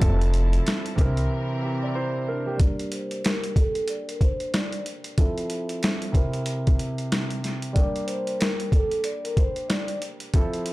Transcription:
Already playing: A5
0.00 F1 F3 C4 E4 A4, kick, closed hi-hat
0.21 closed hi-hat
0.34 closed hi-hat
0.53 closed hi-hat
0.67 snare, closed hi-hat
0.86 closed hi-hat
0.96 C2 C3 E3 C4 D4 A#4, kick, closed hi-hat
1.00 A#4
1.05 E4
1.17 closed hi-hat
1.62 G4 E5
1.83 D5
1.95 E4 C5
2.28 D4 A#4
2.46 A#3 G4
2.57 G3 D4 G4 D5, kick, closed hi-hat
2.62 A#3
2.79 closed hi-hat
2.92 C5, closed hi-hat
3.11 closed hi-hat
3.24 A#4, snare, closed hi-hat
3.44 closed hi-hat
3.56 A4, kick, closed hi-hat
3.75 closed hi-hat
3.88 D5, closed hi-hat
4.08 A#4, closed hi-hat
4.21 C5, kick, closed hi-hat
4.40 closed hi-hat
4.53 D5, snare, closed hi-hat
4.72 closed hi-hat
4.86 closed hi-hat
5.04 closed hi-hat
5.18 F3 C4 E4 A4, kick, closed hi-hat
5.38 closed hi-hat
5.50 closed hi-hat
5.69 closed hi-hat
5.83 snare, closed hi-hat
6.02 closed hi-hat
6.12 C3 C4 E4, kick, closed hi-hat
6.17 A#4
6.33 closed hi-hat
6.46 closed hi-hat
6.67 kick, closed hi-hat
6.79 closed hi-hat
6.98 closed hi-hat
7.12 snare, closed hi-hat
7.30 closed hi-hat
7.44 snare, closed hi-hat
7.62 closed hi-hat
7.73 G3 D4 G4 D5, kick, closed hi-hat
7.78 A#3
7.96 closed hi-hat
8.06 C5, closed hi-hat
8.27 closed hi-hat
8.39 A#4, snare, closed hi-hat
8.60 closed hi-hat
8.72 A4, kick, closed hi-hat
8.91 closed hi-hat
9.04 D5, closed hi-hat
9.24 A#4, closed hi-hat
9.37 C5, kick, closed hi-hat
9.56 closed hi-hat
9.69 D5, snare, closed hi-hat
9.88 closed hi-hat
10.02 closed hi-hat
10.20 closed hi-hat
10.34 F3 C4 E4 A4, kick, closed hi-hat
10.54 closed hi-hat
10.66 closed hi-hat

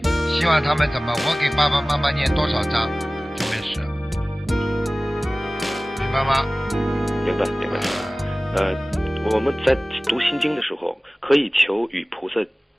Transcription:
0.02 D#2 A#2 A#3 D#4 A#4 D5 G5 D6, kick, closed hi-hat, crash
0.08 F4 A#4
0.41 G#4, closed hi-hat
0.78 G4, kick, closed hi-hat
1.15 G4, snare, closed hi-hat
1.52 D2, closed hi-hat
1.74 F4
1.85 D4
1.90 D2 D#4, closed hi-hat
2.24 D#2 G3 D4 D#4, kick, closed hi-hat
2.29 F4 G4 C5
2.63 closed hi-hat
3.01 closed hi-hat
3.38 snare, closed hi-hat
3.75 D2, closed hi-hat
4.12 G1, kick, closed hi-hat
4.47 G#1 G#3 B3 D#4 F4 A#4 D#5 F5 D#6, kick, closed hi-hat
4.52 F4 A#4
4.86 G#4, closed hi-hat
5.23 G4, kick, closed hi-hat
5.60 snare, closed hi-hat
5.97 G1 G4, closed hi-hat
6.35 G1 A#4, closed hi-hat
6.67 G#3 A#3, closed hi-hat
6.72 G#1 D#4 F4 G#4 A#4
6.76 B3
7.08 closed hi-hat
7.45 closed hi-hat
7.82 snare, closed hi-hat
7.86 D#4
8.19 G1, closed hi-hat
8.57 D2, closed hi-hat
8.91 D#2 G3 D#4 D5, kick, closed hi-hat
8.96 F4 G4 A4
9.04 A#4
9.31 closed hi-hat
9.67 G4, kick, closed hi-hat
10.04 F4, cross-stick, closed hi-hat
10.41 closed hi-hat

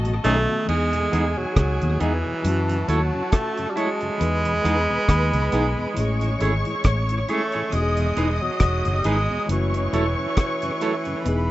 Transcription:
Already playing: A1 D#3 A3 B3 C#4 F#4 A4 D#5 A5
0.05 B2 F#3, closed hi-hat
0.23 B1 D#3 A3 B3 C#4 D#4 G#4 A4, closed hi-hat
0.49 B2 F#3
0.65 E2 E3 G#3 B3 G#4 G#5, crash
0.70 D#4 G#4
0.93 E2 B2, closed hi-hat
1.12 E2 E3 G#3 B3 D#4 G#4, closed hi-hat
1.37 E2 B2 F#3
1.56 C#2, kick, cross-stick, closed hi-hat
1.82 D#2 E2 B2, closed hi-hat
2.00 E2 E3 G#3 B3 D#4 G#4, closed hi-hat
2.25 E2 B2
2.42 F#2 E3 G#3 C#4 F#4 A5, closed hi-hat
2.48 F#3 F#4
2.69 F#2 C#3, muted clean electric guitar stroke, closed hi-hat
2.88 D#2 F#3 A3 E4 A4 C#5, closed hi-hat
3.14 F#2 C#3
3.32 A3, kick, cross-stick, closed hi-hat
3.57 F#2 C#3, closed hi-hat
3.70 G3
3.76 F#3 G#3 A3 E4 A4 C#5, closed hi-hat
4.01 F#2 C#3, muted clean electric guitar stroke, closed hi-hat
4.18 E2 E3 B3 B4 B5, closed hi-hat
4.22 D#4 G#4
4.45 E2 B2, closed hi-hat
4.64 E2 E3 G#3 B3 D#4 G#4, closed hi-hat
4.90 E2 B2
5.09 D#2, kick, cross-stick, closed hi-hat
5.33 C#2 E2 B2, closed hi-hat
5.52 B1 E3 G#3 B3 D#4 G#4, closed hi-hat
5.78 E2 B2
5.94 A1 E3 C#5 C#6, closed hi-hat
5.98 C#4 G#4
6.21 A2 E3, closed hi-hat
6.41 G#1 G#3 A3 C#4 E4 G#4 C#5, closed hi-hat
6.65 A2 E3, closed hi-hat
6.84 A1, kick, cross-stick, closed hi-hat
7.09 A2 E3, closed hi-hat
7.28 G#3 A3 C#4 E4 G#4 C#5, closed hi-hat
7.52 A2 E3 E4 G#4 C#5, closed hi-hat
7.70 E1 E3 G#3 B3 D#5 D#6, closed hi-hat
7.74 D#4 F#4
7.82 G#4
7.97 E2 B2, closed hi-hat
8.17 E1 E3 G#3 D#4 G#4 B4, closed hi-hat
8.42 E2 B2 F#3
8.60 E1, kick, cross-stick, closed hi-hat
8.85 F#1 E2 B2, closed hi-hat
8.98 G3
9.04 G#1 E3 G#3 D#4 G#4 B4, closed hi-hat
9.31 E2 B2
9.46 F#1 E3 A3 C#4 C#5 C#6, closed hi-hat
9.50 E3 F#4
9.74 F#2 C#3, muted clean electric guitar stroke, closed hi-hat
9.93 E1 F#3 A3 E4 A4 C#5, closed hi-hat
10.19 F#2 C#3
10.37 kick, cross-stick, closed hi-hat
10.62 F#2 C#3, closed hi-hat
10.81 F#3 A3 E4 A4 C#5, closed hi-hat
11.05 F#2 C#3, muted clean electric guitar stroke, closed hi-hat
11.22 E1 E3 B3 B4 B5, closed hi-hat
11.26 D#4 G#4

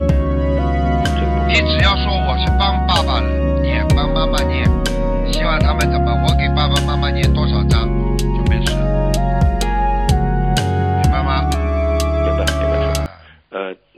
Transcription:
Already playing: E3 F#3 A3 C#4 D4 F#4 C#5 C#6
0.08 C#2 C#3 D#3 G#3 B3 C#4 D#4 D#5 B5, kick
0.12 F#4
0.57 B3 F5
0.83 D#3 G#3 B3 C#4
0.87 F#4
1.04 C#2 F#3 B3 D#4, cross-stick
1.52 D#2 D#5
1.79 C#2 F#5, kick
2.00 F#3 A#5
2.47 C#2, kick
2.95 C#2 D#4 C#5, cross-stick
3.41 D#3 G#3 B3 C#4
3.45 D#4
3.71 D#5
3.88 D#1 D#3 F#3 A#3 B3 A#4 C#5 D#5, kick, closed hi-hat
3.92 F#4
4.38 D#2 F#4 C#5, closed hi-hat
4.64 D#1 D#3 F#3 A#3 B3 F#4, kick
4.85 B3 F#4 A#4, cross-stick, closed hi-hat
5.33 D#5, closed hi-hat
5.61 C#2 F5, kick
5.78 C#3 F3 G#3 B3 F4 C#5 G#5, closed hi-hat
5.83 F4
6.28 C#2, kick, closed hi-hat
6.76 F4, cross-stick, closed hi-hat
7.22 C#2 C#3 F3 G#3 B3, kick, closed hi-hat
7.26 F4
7.69 F#1 C#3 F#3 G#3 A#3 G#4 C#5 G#5 A#5, kick, closed hi-hat
7.74 F4
8.19 closed hi-hat
8.46 F#1, kick
8.66 F#1 F4 D#5, cross-stick, closed hi-hat
9.14 F5, closed hi-hat
9.41 F#1, kick
9.61 A#3 G#4 G#5, closed hi-hat
10.07 F#1 C#3 F#3 G#3 A#3 F#5, kick, closed hi-hat
10.11 F3
10.56 F#2 A#3 G#4, cross-stick, closed hi-hat
11.02 D2 D3 F3 A3 C#4 E5 C#6 D6, kick, closed hi-hat
11.06 F#3 E4
11.51 D3 E5, closed hi-hat
12.00 closed hi-hat
12.47 C#4, cross-stick, closed hi-hat
12.95 E6, closed hi-hat

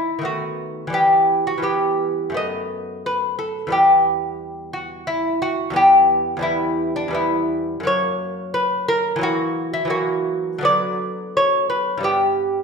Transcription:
Already playing: D#3 A3 B3 E4
0.19 D#3 A3
0.23 B3 F#4
0.87 E3 G3
0.93 B3 G4
1.47 F#4
1.58 E3 G3
1.62 B3 G4
2.30 F#2 A3
2.34 B3 D#5
3.06 B4
3.39 A4
3.67 E2 G3 B3
3.72 G4
4.73 F#4
5.07 E4
5.42 F#4
5.70 E2 G3 B3
5.76 G4
6.37 E2 G3
6.41 B3 E4
6.96 D4
7.08 E2 G3
7.13 B3 E4
7.80 F#2 F#3
7.85 A#3 C#5
8.54 B4
8.88 A#4
9.16 E3 F#3
9.21 A#3 F#4
9.74 E4
9.85 E3 F#3
9.90 A#3 F#4
10.58 D3 F#3
10.63 B3 D5
11.37 C#5
11.70 B4
11.98 G2 G3
12.03 B3 G4

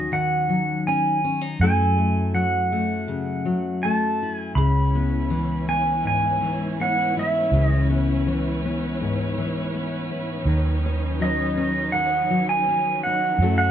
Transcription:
Already playing: D#2 D#3 F#3 C#4 D#4 F#4 D#5
0.12 D#3 F#5
0.49 F#3
0.87 C#4 G#5
1.24 C#4
1.41 D#4
1.60 F#2 F#3 A3 E4 A4 G#5
1.97 A3
2.34 F#3 F#5
2.72 A3
3.08 C#3
3.45 F#3
3.83 A3 A5
4.22 E4
4.36 G#5
4.55 C#2 C#3 G#3 C#4 E4 B4 C#5 B5
4.95 B3
5.30 E3
5.68 B3 G#5
6.03 G#2 G#5
6.42 E3
6.80 B3 F#5
7.17 E4 E5
7.52 C#2 C#3
7.66 D#5
7.90 B3
8.26 E3
8.65 B3
9.01 G#2
9.38 E3
9.74 B3
10.11 E4
10.45 D#2 D#3 F#3 D#4
10.86 C#4
11.20 F#3 D#5
11.57 C#4
11.92 D#3 F#5
12.30 F#3
12.49 G#5
12.68 C#4
13.03 D#4 F#5
13.39 F#2 F#3 A3 C#4 E4 A4 C#5
13.44 A4
13.58 F#5

